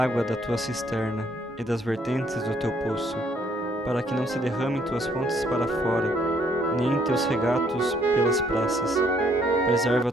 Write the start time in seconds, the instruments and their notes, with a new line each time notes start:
Already playing: oboe G#4
0.00 bassoon G#2, clarinet D#3, french horn G#3, flute D#5
0.12 clarinet G#3
0.24 clarinet C4
0.37 clarinet G#3
0.48 bassoon C#3, clarinet E3, flute C#5
0.61 clarinet G#3
0.74 clarinet C#4
0.86 clarinet E4
0.99 clarinet C#4
1.11 clarinet G#3
1.23 clarinet E3
1.35 clarinet G#3
1.48 clarinet C#4
1.60 clarinet E4
1.72 clarinet C#4
1.85 clarinet G#3
1.95 bassoon C#3, french horn E3, clarinet E4, flute E5, oboe E5
2.07 french horn G#3, flute C#5
2.18 french horn E3, clarinet F#4, flute E5, oboe F#5
2.31 french horn G#3, flute C#5
2.42 french horn E3, clarinet G#4, flute E5, oboe G#5
2.54 french horn G#3, flute C#5
2.66 french horn E3, flute E5
2.78 french horn G#3, flute C#5
2.89 french horn E3, clarinet E4, flute E5, oboe E5
3.01 french horn G#3, flute C#5
3.12 french horn E3, clarinet C#4, oboe C#5, flute E5
3.25 french horn G#3, flute C#5
3.35 bassoon G#2, french horn F#3, clarinet D#4, flute C5, oboe D#5
3.48 french horn G#3, flute D#5
3.59 french horn F#3, flute C5
3.71 french horn G#3, flute D#5
3.83 french horn F#3, flute C5
3.95 french horn G#3, flute D#5
4.06 french horn F#3, clarinet C#4, flute C5, oboe C#5
4.18 french horn G#3, flute D#5
4.29 french horn F#3, clarinet C4, oboe C5, flute C5
4.42 french horn G#3, flute D#5
4.53 french horn F#3, clarinet D#4, flute C5, oboe D#5
4.65 french horn G#3, flute D#5
4.76 bassoon C#2, french horn E3, clarinet E4, flute C#5, oboe E5
4.88 french horn G#3, flute E5
4.99 french horn E3, clarinet F#4, flute C#5, oboe F#5
5.11 french horn G#3, flute E5
5.22 french horn E3, clarinet G#4, flute C#5, oboe G#5
5.34 french horn G#3, flute E5
5.45 french horn E3, clarinet E4, flute C#5, oboe E5
5.57 french horn G#3, flute E5
5.68 french horn E3, clarinet F#4, flute C#5, oboe F#5
5.81 french horn G#3, flute E5
5.92 french horn E3, flute C#5
6.04 french horn G#3, flute E5
6.15 bassoon E2, french horn E3, clarinet E4, flute C#5, oboe E5
6.26 french horn G#3, flute E5
6.38 french horn E3, clarinet F#4, flute C#5, oboe F#5
6.49 french horn G#3, flute E5
6.62 french horn E3, clarinet E4, flute C#5, oboe E5
6.73 french horn G#3, flute E5
6.85 french horn E3, clarinet D#4, flute C#5, oboe D#5
6.97 french horn G#3, flute E5
7.08 french horn E3, clarinet C#4, flute C#5, oboe C#5
7.20 french horn G#3, flute E5
7.32 french horn E3, clarinet E4, flute C#5, oboe E5
7.44 french horn G#3, flute E5
7.54 french horn B3, clarinet E4, flute E5, oboe E5
7.67 french horn G#3, flute G#5
7.78 french horn B3, clarinet F#4, flute E5, oboe F#5
7.90 french horn G#3, flute G#5
8.01 french horn B3, clarinet G#4, flute E5, oboe G#5
8.14 french horn G#3, flute G#5
8.25 french horn B3, clarinet F#4, flute E5, oboe F#5
8.37 french horn G#3, flute G#5
8.48 bassoon C#2, clarinet E4, french horn E4, flute E5, oboe E5
8.60 french horn C#4, flute C#5
8.71 french horn E4, flute E5
8.84 french horn C#4, flute C#5
8.95 bassoon F#2, french horn A#3, clarinet F#4, flute E5, oboe F#5
9.08 french horn C#4, flute F#5
9.18 french horn A#3, clarinet G#4, flute E5, oboe G#5
9.31 french horn C#4, flute F#5
9.41 french horn A#3, clarinet A#4, flute E5, oboe A#5
9.55 french horn C#4, flute F#5
9.66 french horn A#3, flute E5
9.78 french horn C#4, flute F#5
9.88 bassoon B2, french horn D#4, clarinet F#4, flute D#5, oboe F#5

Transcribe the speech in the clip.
água da tua cisterna e das vertentes do teu poço, para que não se derramem tuas fontes para fora, nem teus regatos pelas praças. Preserva